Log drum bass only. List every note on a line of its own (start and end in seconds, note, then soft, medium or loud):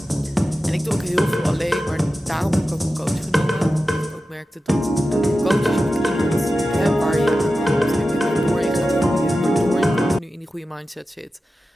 0.10 0.34 C#2 medium
0.37 0.61 D#2 loud
0.64 1.12 D#2 loud
1.18 1.42 D#2 loud
1.45 1.83 C#2 loud
1.87 1.98 D#2 medium
1.99 2.24 C#2 medium
2.26 2.40 A#1 medium
2.41 2.52 D#2 medium
2.53 2.77 D#2 loud
2.80 3.29 D#2 medium
3.34 3.59 D#2 loud
3.61 3.75 D#3 loud
3.89 4.02 D#2 loud
4.70 4.94 C#2 loud
4.97 5.45 C#2 loud
5.51 5.75 C#2 medium
5.78 6.15 C#2 loud
6.20 6.30 D#2 medium
6.32 6.56 C#2 medium
6.59 6.72 A#1 medium
6.73 6.84 D#2 medium
6.86 7.10 C#2 loud
7.13 7.61 C#2 loud
7.67 7.91 C#2 loud
7.94 8.31 D#2 loud
8.36 8.71 C#2 medium
8.75 8.99 C#2 medium
9.02 9.26 D#2 loud
9.29 9.77 D#2 medium
9.83 10.07 D#2 loud
10.10 10.19 C#2 medium